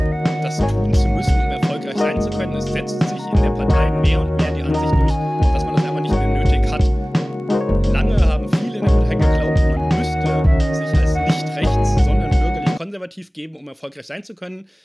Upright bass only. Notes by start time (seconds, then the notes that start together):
Already playing: D#2
0.59 G#1
2.17 F#1
3.35 A#1
3.70 D#2
4.93 C#2
5.42 D#2
6.11 G#1
7.69 F#1
8.87 A#1
9.21 D#2
10.45 C#2
10.94 D#2
11.63 G#1